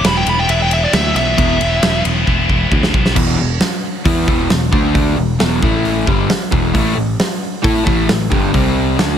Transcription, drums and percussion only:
0.04 snare loud
0.04 ride loud
0.27 ride medium
0.49 ride loud
0.71 ride medium
0.93 snare loud
0.93 ride loud
1.16 snare soft
1.16 ride medium
1.38 kick loud
1.38 ride loud
1.61 ride medium
1.83 snare loud
1.83 ride loud
2.05 ride medium
2.27 kick medium
2.50 kick medium
2.72 kick loud
2.83 snare medium
2.94 kick loud
3.06 snare medium
3.16 kick loud
3.16 crash loud
3.61 snare loud
3.61 open hi-hat medium
4.05 kick loud
4.05 open hi-hat medium
4.28 kick loud
4.50 snare loud
4.50 open hi-hat medium
4.73 kick loud
4.95 kick loud
4.95 open hi-hat medium
5.40 snare loud
5.40 open hi-hat medium
5.62 kick loud
5.85 open hi-hat medium
6.07 kick loud
6.30 snare loud
6.30 open hi-hat medium
6.52 kick loud
6.75 kick loud
6.75 open hi-hat medium
7.20 snare loud
7.20 open hi-hat medium
7.64 kick loud
7.64 open hi-hat medium
7.87 kick loud
8.09 snare loud
8.09 open hi-hat medium
8.32 kick loud
8.54 kick loud
8.54 open hi-hat medium
8.99 snare loud
8.99 open hi-hat medium

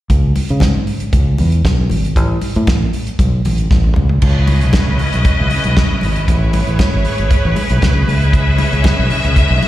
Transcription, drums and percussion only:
0.10 kick medium
0.10 closed hi-hat medium
0.36 open hi-hat medium
0.36 muted conga soft
0.49 closed hi-hat soft
0.60 kick loud
0.60 snare loud
0.60 closed hi-hat medium
0.60 high conga medium
0.87 open hi-hat medium
0.87 muted conga soft
1.00 closed hi-hat medium
1.13 kick loud
1.13 closed hi-hat medium
1.13 muted conga soft
1.38 open hi-hat medium
1.38 muted conga soft
1.52 closed hi-hat soft
1.65 kick loud
1.65 snare loud
1.65 closed hi-hat medium
1.65 high conga medium
1.90 open hi-hat medium
1.90 high conga medium
2.05 closed hi-hat soft
2.16 kick loud
2.16 closed hi-hat medium
2.41 open hi-hat medium
2.41 muted conga soft
2.55 closed hi-hat soft
2.67 kick loud
2.67 snare loud
2.67 closed hi-hat medium
2.67 high conga medium
2.93 open hi-hat medium
2.93 muted conga soft
3.07 closed hi-hat medium
3.19 kick loud
3.19 closed hi-hat medium
3.19 muted conga soft
3.45 open hi-hat medium
3.45 muted conga soft
3.45 low conga medium
3.58 closed hi-hat medium
3.71 kick loud
3.71 snare medium
3.71 high conga medium
3.84 high tom medium
3.96 mid tom medium
3.96 high conga medium
4.09 floor tom medium
4.22 kick medium
4.22 crash medium
4.47 open hi-hat medium
4.47 muted conga medium
4.61 closed hi-hat soft
4.73 kick loud
4.73 snare loud
4.73 closed hi-hat medium
4.73 high conga medium
4.99 open hi-hat medium
4.99 low conga medium
5.12 closed hi-hat soft
5.25 kick loud
5.25 closed hi-hat medium
5.25 muted conga soft
5.50 open hi-hat medium
5.50 muted conga soft
5.64 closed hi-hat medium
5.76 kick loud
5.76 snare loud
5.76 closed hi-hat medium
5.76 high conga medium
6.01 open hi-hat medium
6.01 high conga medium
6.16 closed hi-hat soft
6.28 kick loud
6.28 closed hi-hat medium
6.53 open hi-hat medium
6.53 muted conga medium
6.67 closed hi-hat soft
6.79 kick loud
6.79 snare loud
6.79 closed hi-hat medium
6.79 high conga medium
7.05 open hi-hat medium
7.18 closed hi-hat medium
7.30 kick loud
7.30 closed hi-hat medium
7.30 muted conga soft
7.56 open hi-hat medium
7.56 muted conga medium
7.69 closed hi-hat medium
7.82 kick loud
7.82 snare loud
7.82 closed hi-hat medium
7.82 high conga medium
8.08 open hi-hat medium
8.08 high conga medium
8.22 closed hi-hat soft
8.33 kick loud
8.33 closed hi-hat medium
8.58 open hi-hat medium
8.58 muted conga medium
8.73 closed hi-hat soft
8.84 kick loud
8.84 snare loud
8.84 closed hi-hat medium
8.84 high conga medium
9.10 open hi-hat medium
9.10 muted conga soft
9.10 low conga medium
9.24 closed hi-hat medium
9.36 kick loud
9.36 closed hi-hat medium
9.36 muted conga soft
9.62 open hi-hat medium
9.62 muted conga soft

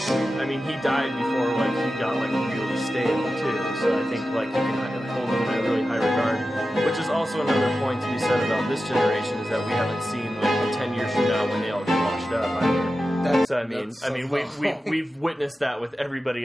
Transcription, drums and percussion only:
0.08 taiko medium
0.82 taiko medium
2.31 taiko medium
3.05 taiko medium
3.79 taiko medium
5.27 taiko medium
6.01 taiko medium
6.38 taiko low-mid medium
6.56 taiko low-mid medium
6.74 taiko medium
7.11 taiko low-mid medium
7.65 taiko low-mid soft
8.02 taiko low-mid medium
8.21 taiko medium
8.39 taiko low-mid soft
8.94 taiko medium
9.31 taiko low-mid medium
9.50 taiko low-mid medium
9.68 taiko medium
10.05 taiko low-mid medium
10.60 taiko low-mid medium
10.97 taiko low-mid medium
11.15 taiko medium
11.33 taiko low-mid soft
11.87 taiko medium
12.24 taiko low-mid medium
12.42 taiko low-mid medium
12.60 taiko medium
12.97 taiko low-mid medium

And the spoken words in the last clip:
I mean he died before like he got like really stale too. So I think like you can hold him in a really high regard, which is also another point to be said about this generation is that we haven't seen like the 10 years from now when they all get washed up either. That's So I mean, that's I so mean, we've, we've we've witnessed that with everybody